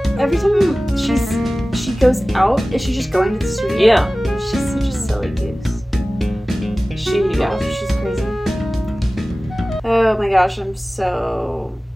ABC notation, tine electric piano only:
X:1
M:7/8
L:1/8
Q:1/4=107
K:Ebm
V:1 name="Tine electric piano"
z6 z | z6 z | z4 z d2 | z6 z |
z6 z |]
V:2 name="Tine electric piano"
[G,A,DE] z [G,A,DF] z [G,A,DE]2 z | [G,A,DF] z [G,A,DA] z [G,A,DF]2 z | [G,A,DG] z [G,A,DF] z [G,A,DE]2 z | [G,A,DA] z [G,A,DF] z [G,A,DF]2 z |
[G,A,DA] z [G,A,DF] z [G,A,DF]2 z |]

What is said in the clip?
every time she's she goes out. Is she just going to the studio? Yeah, She's such a silly goose. she yeah. Also, she's crazy. Oh my gosh, I'm so.